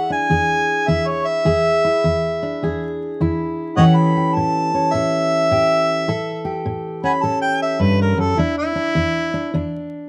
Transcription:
0.00 0.25 E2 medium
0.00 0.89 E4 medium
0.00 0.30 G#4 medium
0.00 0.11 F#5 medium
0.10 1.43 D4 medium
0.10 0.90 G#5 loud
0.30 0.84 E2 medium
0.30 1.43 G#4 medium
0.88 1.42 E2 medium
0.88 1.84 E4 medium
0.88 1.09 E5 medium
1.08 1.28 C#5 medium
1.26 2.96 E5 loud
1.45 1.99 E2 medium
1.45 2.61 G#4 medium
1.85 3.21 E4 medium
2.04 2.58 E2 medium
2.43 3.75 D4 soft
2.63 3.16 E2 medium
2.63 3.76 G#4 medium
3.21 3.74 E2 medium
3.21 3.79 E4 medium
3.77 4.31 A2 medium
3.77 8.42 E3 medium
3.77 4.74 C#4 medium
3.77 4.16 G4 medium
3.77 4.94 A4 medium
3.77 3.84 C#5 medium
3.77 3.85 D#5 medium
3.77 3.98 F#5 loud
3.96 4.36 B5 medium
4.17 5.50 G4 medium
4.35 4.90 A2 medium
4.35 4.95 A5 medium
4.74 6.07 C#4 medium
4.93 5.47 A2 medium
4.93 6.07 A4 medium
4.93 6.62 E5 loud
5.51 6.05 A2 medium
5.51 6.06 G4 medium
6.08 6.62 A2 medium
6.08 7.22 A4 medium
6.45 8.37 G4 medium
6.66 7.20 A2 medium
7.04 8.37 C#4 medium
7.04 7.12 F#5 medium
7.04 7.12 G#5 medium
7.04 7.24 B5 loud
7.22 7.78 A2 medium
7.22 8.37 A4 medium
7.22 7.41 A5 medium
7.42 7.61 G5 loud
7.62 7.83 E5 medium
7.79 8.17 G2 medium
7.79 8.01 B4 medium
8.01 8.21 A#4 medium
8.18 8.37 F#2 medium
8.18 8.41 A4 medium
8.38 8.92 E2 medium
8.38 8.75 D4 medium
8.38 8.58 E4 medium
8.58 9.71 E4 loud
8.75 9.33 D4 medium
8.95 9.50 E2 medium
9.34 9.54 D4 medium
9.54 10.08 E2 medium
9.54 10.08 D4 medium

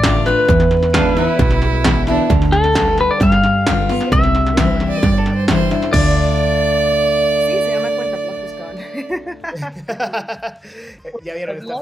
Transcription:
0.00 0.37 A1 medium
0.00 0.45 A2 medium
0.00 0.27 D5 loud
0.00 0.47 D5 medium
0.00 0.47 F5 medium
0.00 kick medium
0.00 snare loud
0.00 hi-hat pedal medium
0.04 0.26 D3 medium
0.04 0.26 A3 medium
0.04 0.26 D4 medium
0.04 0.26 F4 medium
0.26 0.49 D4 soft
0.26 0.48 F4 medium
0.26 1.58 B4 medium
0.26 snare soft
0.48 1.27 E2 medium
0.48 1.36 E2 medium
0.48 kick loud
0.48 snare soft
0.60 snare soft
0.71 snare soft
0.83 snare soft
0.94 1.16 E3 medium
0.94 1.16 G#3 medium
0.94 1.17 B3 medium
0.94 1.17 D4 medium
0.94 1.16 E4 medium
0.94 2.29 B4 medium
0.94 1.15 F5 medium
0.94 kick medium
0.94 snare loud
0.94 hi-hat pedal medium
1.15 1.39 B3 soft
1.15 1.39 E4 medium
1.15 2.05 E4 medium
1.15 2.29 E5 medium
1.15 snare soft
1.39 2.18 B1 medium
1.39 2.26 B2 medium
1.39 kick loud
1.39 snare soft
1.51 snare soft
1.62 snare soft
1.84 2.06 E3 medium
1.84 2.07 G#3 medium
1.84 2.07 B3 medium
1.84 2.07 E4 medium
1.84 kick medium
1.84 snare loud
1.84 hi-hat pedal medium
2.07 2.30 B3 soft
2.07 2.30 D4 medium
2.07 2.30 E4 medium
2.07 snare soft
2.30 3.09 D2 medium
2.30 2.75 D3 medium
2.30 kick loud
2.30 snare soft
2.42 snare soft
2.52 3.00 A4 medium
2.52 snare soft
2.64 snare soft
2.75 3.19 D3 medium
2.75 3.20 G3 medium
2.75 3.20 B3 medium
2.75 3.20 F4 medium
2.75 kick medium
2.75 snare loud
2.75 hi-hat pedal medium
2.98 3.11 B4 medium
2.98 snare soft
3.11 3.22 D5 medium
3.20 4.00 G2 medium
3.20 3.67 G3 medium
3.20 4.12 F5 medium
3.20 kick loud
3.20 snare soft
3.32 snare soft
3.44 snare soft
3.67 3.89 D3 medium
3.67 3.89 G3 medium
3.67 3.89 B3 medium
3.67 3.88 F4 medium
3.67 kick medium
3.67 snare loud
3.67 hi-hat pedal medium
3.89 4.12 B3 soft
3.89 4.11 F4 medium
3.89 snare soft
4.01 snare soft
4.12 4.91 C2 medium
4.12 4.99 C3 medium
4.12 5.02 E5 medium
4.12 kick loud
4.12 snare soft
4.24 snare soft
4.35 snare soft
4.46 snare soft
4.57 5.01 E3 medium
4.57 5.01 G3 medium
4.57 5.02 D4 medium
4.57 5.02 E4 medium
4.57 kick medium
4.57 snare medium
4.57 hi-hat pedal medium
4.80 snare soft
4.89 5.20 D5 medium
5.02 5.82 G2 medium
5.02 5.90 G2 medium
5.02 5.45 D5 medium
5.02 kick loud
5.02 snare soft
5.19 5.33 A4 medium
5.26 snare soft
5.35 5.49 C5 medium
5.48 5.71 E3 medium
5.48 5.71 G3 medium
5.48 5.71 D4 medium
5.48 5.69 E4 medium
5.48 5.83 C5 medium
5.48 kick medium
5.48 snare medium
5.48 hi-hat pedal medium
5.70 5.93 D4 soft
5.70 5.93 E4 medium
5.70 snare soft
5.83 snare soft
5.93 9.05 D2 medium
5.93 9.43 D3 medium
5.93 9.44 A3 medium
5.93 9.45 D4 medium
5.93 9.45 F4 medium
5.93 9.04 D5 medium
5.93 9.07 D5 loud
5.93 kick loud
5.93 crash medium

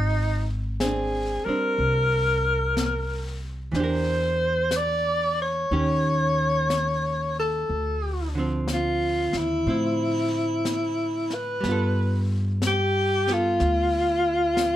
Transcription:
0.00 1.42 G#1 medium
0.00 0.49 D#4 medium
0.80 1.47 C4 soft
0.80 1.48 D4 soft
0.80 1.47 G#4 medium
0.80 brush sweep soft
0.80 snare soft
0.80 hi-hat pedal soft
1.45 3.74 G3 soft
1.45 3.75 C4 soft
1.45 3.75 D4 soft
1.45 3.41 A#4 medium
1.45 muted upright bass stroke soft
1.78 3.70 C2 medium
1.78 brush sweep soft
2.77 brush sweep soft
2.77 snare soft
2.77 hi-hat pedal medium
3.72 5.66 E2 medium
3.72 5.70 E3 soft
3.72 brush sweep soft
3.72 snare soft
3.76 5.72 D4 soft
3.76 4.78 C5 medium
3.80 5.72 G4 soft
3.80 5.76 A#4 soft
4.71 brush sweep soft
4.71 snare soft
4.71 hi-hat pedal soft
4.77 5.40 D5 medium
5.42 7.35 C#5 medium
5.71 7.66 D#2 medium
5.71 7.70 D#3 soft
5.71 7.71 C#4 soft
5.71 7.71 G4 soft
5.71 brush sweep soft
6.70 brush sweep soft
6.70 snare soft
6.70 hi-hat pedal soft
7.40 8.33 A4 medium
7.69 9.30 D2 medium
7.69 brush sweep soft
8.35 11.65 D3 soft
8.35 9.66 F3 soft
8.39 9.67 C4 soft
8.68 brush sweep soft
8.68 snare soft
8.68 hi-hat pedal soft
8.73 9.39 F4 medium
9.33 9.65 D#2 medium
9.33 snare soft
9.38 11.36 E4 medium
9.65 11.61 A2 medium
9.65 11.60 F3 soft
9.65 11.64 C4 soft
9.65 brush sweep soft
9.70 11.66 E4 soft
10.65 brush sweep soft
10.65 snare soft
10.65 hi-hat pedal soft
11.30 12.32 B4 medium
11.30 snare soft
11.60 13.57 G2 medium
11.60 14.75 G3 soft
11.60 brush sweep soft
11.60 snare soft
11.65 13.28 B3 soft
11.69 13.30 F4 soft
11.69 13.31 A4 soft
12.62 brush sweep soft
12.62 snare soft
12.62 hi-hat pedal soft
12.67 13.34 G4 medium
13.27 14.75 B3 soft
13.27 14.75 F4 soft
13.27 snare soft
13.32 14.75 F4 medium
13.32 14.75 A4 soft
13.60 14.75 D2 medium
13.60 brush sweep soft
13.60 snare soft
14.57 brush sweep soft
14.57 snare soft
14.57 hi-hat pedal medium

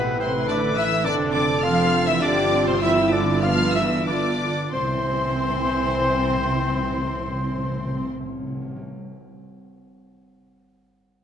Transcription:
0.00 1.04 A1 medium
0.00 0.21 B2 loud
0.00 1.06 A3 medium
0.00 0.21 B3 loud
0.00 1.04 E4 medium
0.00 0.19 B4 loud
0.00 1.06 B4 loud
0.20 0.48 C3 medium
0.20 0.47 C4 medium
0.20 0.33 C5 medium
0.20 0.27 C5 medium
0.20 0.29 C5 medium
0.20 0.48 C6 loud
0.47 0.77 D3 loud
0.47 0.61 D4 loud
0.47 0.78 D5 loud
0.47 0.57 D5 loud
0.47 0.55 D5 loud
0.47 0.77 D6 loud
0.76 1.06 E3 loud
0.76 1.07 E4 loud
0.76 1.06 E5 loud
0.76 0.84 E5 loud
0.76 1.06 E5 loud
0.76 1.06 E6 loud
1.05 2.23 F1 loud
1.05 1.33 D3 loud
1.05 1.63 C4 medium
1.05 1.34 D4 loud
1.05 1.63 D4 loud
1.05 2.06 A4 loud
1.05 1.34 D5 loud
1.05 1.14 D5 loud
1.05 1.13 D5 loud
1.05 1.13 D6 loud
1.34 1.42 D3 loud
1.34 1.47 D4 loud
1.34 1.63 D5 loud
1.34 1.66 D5 loud
1.34 1.42 D5 loud
1.34 1.63 D6 loud
1.63 2.07 F3 loud
1.63 2.21 C4 loud
1.63 2.21 D4 loud
1.63 2.09 F4 loud
1.63 2.08 F5 loud
1.63 2.06 F5 loud
1.63 2.09 F5 loud
1.63 2.07 F6 loud
2.07 2.22 E3 loud
2.07 2.23 E4 loud
2.07 2.21 E5 loud
2.07 2.23 E5 loud
2.07 2.22 E6 loud
2.21 4.50 G1 loud
2.21 2.66 D3 loud
2.21 3.42 C4 loud
2.21 2.68 D4 loud
2.21 3.43 F4 loud
2.21 2.82 G4 loud
2.21 2.66 D5 loud
2.21 2.67 D5 loud
2.21 2.66 D5 loud
2.21 2.67 D6 loud
2.66 2.73 C3 loud
2.66 2.81 C4 loud
2.66 2.72 C5 loud
2.66 2.83 C5 loud
2.66 2.74 C5 loud
2.66 2.82 C6 loud
2.81 2.90 E3 loud
2.81 3.13 E4 loud
2.81 3.42 E4 loud
2.81 3.12 E5 loud
2.81 3.14 E5 loud
2.81 2.91 E5 loud
2.81 3.13 E6 loud
3.11 3.43 D3 loud
3.11 3.44 D4 loud
3.11 3.19 D5 loud
3.11 3.45 D5 loud
3.11 3.43 D5 loud
3.11 3.44 D6 loud
3.42 4.36 G2 loud
3.42 3.75 F3 loud
3.42 4.05 B3 loud
3.42 4.07 D4 medium
3.42 3.74 F4 loud
3.42 4.06 F4 loud
3.42 3.50 F5 loud
3.42 3.75 F5 loud
3.42 3.75 F6 loud
3.73 4.07 E3 loud
3.73 4.08 E4 loud
3.73 4.06 E5 loud
3.73 3.83 E5 loud
3.73 4.07 E5 loud
3.73 4.07 E6 loud
4.06 4.72 D3 medium
4.06 4.49 B3 medium
4.06 4.72 D4 loud
4.06 4.49 F4 medium
4.06 4.22 F4 medium
4.06 4.71 D5 loud
4.06 4.72 D5 medium
4.06 4.71 D6 loud
4.72 8.08 C2 loud
4.72 4.80 C3 loud
4.72 8.08 E3 medium
4.72 8.08 C4 medium
4.72 8.09 C4 loud
4.72 8.08 E4 medium
4.72 8.08 C5 medium
4.72 8.08 C5 loud
4.72 8.08 C5 medium
4.72 8.07 C6 loud
4.72 8.08 C6 loud
4.81 4.88 C3 medium
4.89 4.96 C3 loud
4.96 5.03 C3 medium
5.03 5.11 C3 loud
5.12 5.19 C3 medium
5.20 5.27 C3 loud
5.27 5.34 C3 medium
5.34 5.42 C3 loud
5.43 5.50 C3 medium
5.50 5.57 C3 loud
5.57 5.65 C3 medium
5.65 5.72 C3 medium
5.72 5.79 C3 medium
5.79 5.86 C3 medium
5.86 5.94 C3 medium
5.94 6.01 C3 loud
6.01 6.09 C3 medium
6.09 6.16 C3 loud
6.16 6.24 C3 medium
6.24 6.31 C3 medium
6.31 6.38 C3 medium
6.38 6.45 C3 loud
6.45 6.53 C3 medium
6.53 6.60 C3 medium
6.61 6.68 C3 medium
6.68 6.75 C3 medium
6.75 6.83 C3 medium
6.83 6.90 C3 loud
6.90 6.98 C3 medium
6.98 7.05 C3 loud
7.05 7.12 C3 medium
7.13 7.20 C3 loud
7.20 7.27 C3 medium
7.28 7.35 C3 medium
7.35 7.43 C3 medium
7.43 7.50 C3 medium
7.51 7.58 C3 medium
7.58 7.65 C3 loud
7.65 7.71 C3 medium
7.71 7.79 C3 loud
7.79 7.86 C3 medium
7.86 7.94 C3 medium
7.94 8.01 C3 medium
8.01 8.08 C3 medium
8.09 8.16 C3 medium
8.17 8.24 C3 medium
8.24 8.32 C3 medium
8.32 8.39 C3 medium
8.39 8.47 C3 medium
8.47 8.54 C3 medium
8.54 8.62 C3 medium
8.62 8.69 C3 loud
8.69 8.76 C3 medium
8.76 8.83 C3 loud

